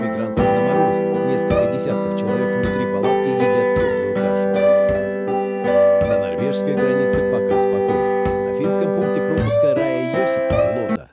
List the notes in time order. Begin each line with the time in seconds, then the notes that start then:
Already playing: A3 E4
0.00 C4
0.37 E2 E3 G3 B3 G4, kick
0.74 G4
1.14 B3
1.50 E2 E5, kick
1.89 G3
2.27 B3
2.63 E2 B4, kick
3.03 G4 A4
3.40 B3 B4
3.76 E2 A4, kick
4.15 G3 B4
4.54 B3 D5
4.89 E2, kick
4.95 E5
5.27 G4
5.64 B3 D5
6.01 E2 E5, kick
6.38 G3
6.77 B3
7.13 E2, kick
7.51 G4
7.88 B3
8.25 E2, kick
8.64 G3
9.01 B3
9.38 A2 D5, kick
9.76 E4
10.13 C4
10.19 C5
10.50 A2 E5, kick
10.89 A3